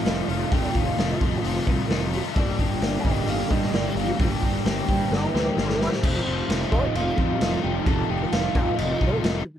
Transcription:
Already playing: F2 C3 D#3 A3 D#4 F4 D#5 F5 A5
0.05 F1 D#3 A3 D#4 F4, snare, open hi-hat
0.28 F1 D#3 A3 D#4 F4 F5, open hi-hat
0.51 F1 F2 C3 D#3 A3 D#4 F4 G5, kick, open hi-hat
0.75 F1 D#3 A3 D#4 F4 F5, kick, open hi-hat
0.97 F1 D#3 A3 D#4 F4, snare, open hi-hat
1.20 F2 D#3 A3 D#4 F4, kick, open hi-hat
1.43 F1 F2 C3 D#3 A3 D#4 F4, open hi-hat
1.66 C2 D#3 A3 D#4 F4, kick, open hi-hat
1.89 F1 D#3 A3 D#4 F4, snare, open hi-hat
2.12 D#3 A3 D#4 F4, open hi-hat
2.35 G1 G2 D3 G3 A#3 D4 G4 D5 A#5, kick, open hi-hat
2.58 G1 G3 A#3 D4 G4, kick, open hi-hat
2.81 G1 G3 A#3 D4 G4, snare, open hi-hat
3.04 G1 G3 A#3 D4 G4 D#5, kick, open hi-hat
3.27 G1 G2 D3 G3 A#3 D4 G4 F5, open hi-hat
3.50 G2 G3 A#3 D4 G4 D#5, kick, open hi-hat
3.63 snare
3.72 G1 G3 A#3 D4 D5, snare, open hi-hat
3.76 G4
3.95 G1 D4 G4 F5, open hi-hat
3.99 G3 A#3
4.19 G1 G2 D3 G3 A#3 D4 G4 C5 G5, kick, open hi-hat
4.43 G1 G3 A#3 D4 G4, kick, open hi-hat
4.65 G1 G3 A#3 D4 G4, snare, open hi-hat
4.88 G2 G3 A#3 D4 G4, kick, open hi-hat
5.10 G1 G2 D3 G3 A#3 D4, snare
5.14 G4
5.34 D2 G3 A#3 D4 G4, snare
5.57 G1 G3 A#3 D4 G4, snare
5.70 snare
5.79 G3 A#3 D4 G4, snare
5.92 snare
6.02 F1 F2 C3 D#3 F3 A3 C4 D#4 F4 A4 C5 D#5 A5, kick, crash
6.26 F1 D#3 A3 D#4 F4
6.49 F1 D#3 A3 D#4 F4, snare, crash
6.62 snare
6.71 F1 D#3 A3 D#4 F4 D#5, kick
6.94 F1 F2 C3 D#3 A3 D#4 F4 F5, crash
7.17 F2 D#3 A3 D#4 F4, kick
7.41 F1 D#3 A3 D#4 F4, snare, crash
7.62 F1 D#3 A3 D#4 F4 G5
7.85 F1 F2 C3 D#3 A3 D#4 F4 A5, kick, crash
8.08 F1 D#3 A3 D#4 F4 G5
8.32 F1 D#3 A3 D#4 F4 F5, snare, crash
8.54 F2 D#3 A3 D#4 F4, kick
8.77 F1 F2 C3 D#3 A3 D#4 F4 D#5, crash
9.00 C2 D#3 A3 D#4 F4, kick
9.23 F1 D#3 A3 D#4 F4, snare, crash

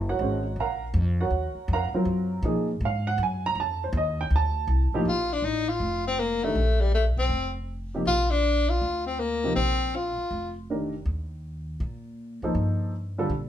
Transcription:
Already playing: F#1
0.09 F#4 A#4 C#5 F#5
0.19 G#1 G#3 C#4 F#4 C5
0.56 A#1
0.60 A#4 F5 F#5 A#5
0.94 F2
1.21 F#4 A#4 C#5 F#5
1.31 D#2
1.55 muted upright bass stroke
1.68 F2
1.73 A#4 F5 F#5 A#5
1.93 F#3 C4 F4 A#4, muted upright bass stroke
2.05 F#2
2.42 A#2 F3 A#3 D#4 G#4
2.81 G#2
2.85 F5
3.07 F#5
3.18 F#2
3.23 G#5
3.46 A#5
3.55 F2
3.60 A5
3.84 C5
3.93 D#2
3.97 D#5
4.21 G5
4.30 D2
4.36 A5
4.67 C2
4.93 A2 F3 A#3 D#4 G4, muted upright bass stroke
5.05 A#1 F4
5.33 D4
5.42 A1 D#4
5.69 F4
5.80 F1
6.07 C4
6.19 A#3
6.44 D#3 A3 D4 G4 A#4
6.55 A#1
6.81 G3
6.94 A3
7.17 B1 C4
7.29 F1
7.94 C3 F3 A#3 D#4 G4
8.05 A#1 F4
8.31 D4
8.70 F4
8.81 D2
9.06 C4
9.20 A#3
9.44 C3 F3 A#3 D#4 G4
9.56 A#1 C4
9.95 F4
10.18 muted upright bass stroke
10.31 F1
10.70 D#3 A3 D4 G4 A#4
11.05 D#2
11.80 A#2
12.42 D2 F3 A#3 D#4 A4 C5
12.55 G2
13.18 D3 G3 C4 F4 A4
13.30 A#2

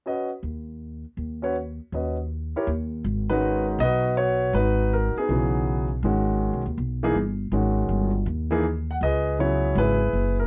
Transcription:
0.06 C#4 F#4 B4 D#5
0.43 D#2
1.17 D#2
1.42 C#4 F#4 B4 C#5
1.92 D#2 C#4 F#4 B4 D#5
2.56 E4 G4 A#4 C#5
2.67 D#2
3.04 G#1
3.30 D#3 G#3 C#4 D#4 F#4 B4
3.78 B1 F#4 D#5
3.83 B4
4.17 F#4 C#5
4.53 G#1 D#4 F#4 B4
4.93 A#4
5.16 B3 D#4 G#4, muted upright bass stroke
5.29 B1 C#3 E3 F#3 B3
6.03 G#1 D#3 G#3 C#4 F#4
6.53 B1
6.66 D#2
6.78 B1
7.03 E3 A#3 D#4 G#4
7.14 G1
7.52 G#1 D#3 G#3 C#4 F#4
7.89 G1
8.26 D#2
8.51 E3 A#3 D#4 G#4
8.91 F#5
9.01 C#2 G#4 B4 D#5
9.39 C#3 F#3 B3 E4 G#4 C#5
9.75 G#1 E4 G#4 B4
10.13 F#1
10.40 A#4

